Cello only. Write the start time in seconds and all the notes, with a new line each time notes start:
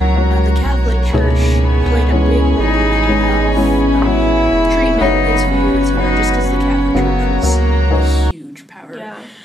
Already playing: F#3
1.15 A#3
1.63 B3
2.12 C#4
2.60 D#4
3.57 C#4
4.05 E4
5.01 D#4
5.50 C#4
5.99 D#4
6.47 C#4
6.96 B3
7.44 A#3